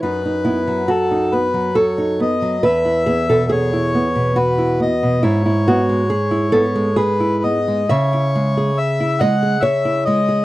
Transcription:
<<
  \new Staff \with { instrumentName = "Bandoneon" } { \time 3/4 \key e \major \tempo 4 = 69 b'4 a'8 b'8 cis''8 dis''8 | e''4 cis''4 b'8 dis''8 | cis''2 b'8 dis''8 | cis''4 e''8 fis''8 e''8 dis''8 | }
  \new Staff \with { instrumentName = "Nylon-string guitar" } { \time 3/4 \key e \major << { dis'8 e'8 fis'4 a'4 | b'8 gis'16 a'16 gis'4 fis'4 | e'8 fis'8 gis'8 a'8 gis'4 | e''4. dis''8 cis''4 | } \\ { fis,16 dis'16 b16 fis8 dis'16 b16 fis8 dis'16 b16 fis16 | e,16 e'16 b16 b,8 e'16 b16 b,8 e'16 b16 b,16 | gis,16 e'16 b16 gis8 e'16 b16 gis8 e'16 b16 gis16 | cis16 e'16 gis16 gis'8 e'16 gis16 gis'8 e'16 gis16 gis'16 | } >> }
>>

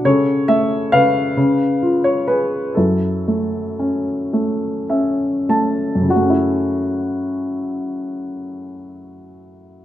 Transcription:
<<
  \new Staff \with { instrumentName = "Grand piano" } { \time 6/8 \key fis \minor \tempo 4. = 36 << { cis''8 e''8 eis''4~ eis''16 cis''16 b'8 | a'2 e''8 a''8 | fis'2. | } \\ { a'4 b'4. r8 | e'2 r4 | r2. | } >> }
  \new Staff \with { instrumentName = "Grand piano" } { \time 6/8 \key fis \minor cis8 a8 cis8 cis8 eis'8 gis'8 | fis,8 a8 cis'8 a8 cis'8 a8 | <fis, cis fis a cis' e'>2. | }
>>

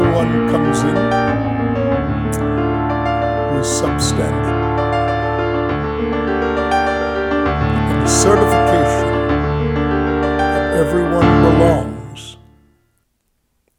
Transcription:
\new Staff \with { instrumentName = "Grand piano" } { \time 3/4 \key d \minor \tempo 4 = 97 << { r4. r16 g''16 r8. cis'16 | r4. r16 f''8 r8. | r4. r16 f''8 r8. | r4. r16 g''8 r8. |
r4. r16 f''8 r8. | r4. r16 g''8 r8. | <d, a, f a d' f'>8 r2 r8 | } \\ { bes,,16 bes,16 bes16 d'16 g'16 bes'16 d''8 a,,16 e,16 bes8 | d,16 a,16 a16 d'16 f'16 a'16 d''8 d''16 a'16 f'16 d'16 | d,16 a,16 a16 d'16 f'16 a'16 d''8 d''16 a'16 f'16 d'16 | d,16 d16 bes16 d'16 g'16 bes'16 d''8 d''16 bes'16 g'16 d'16 |
d,16 a,16 a16 d'16 f'16 a'16 d''8 d''16 a'16 f'16 d'16 | d,16 d16 bes16 d'16 g'16 bes'16 d''8 d''16 bes'16 g'16 d'16 | r2. | } >> }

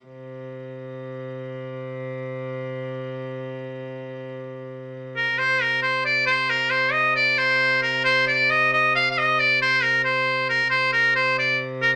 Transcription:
<<
  \new Staff \with { instrumentName = "Shawm" } { \time 6/8 \key c \minor \tempo 4. = 90 r2. | r2. | r2. | r2 r8 bes'8 |
c''8 bes'8 c''8 d''8 c''8 bes'8 | c''8 ees''8 d''8 c''4 bes'8 | c''8 d''8 ees''8 ees''8 f''16. f''32 ees''8 | d''8 c''8 bes'8 c''4 bes'8 |
c''8 bes'8 c''8 d''8 r8 bes'8 | }
  \new Staff \with { instrumentName = "Viola da gamba" } { \clef bass \time 6/8 \key c \minor c2.~ | c2.~ | c2.~ | c2. |
c2.~ | c2.~ | c2.~ | c2. |
c2. | }
>>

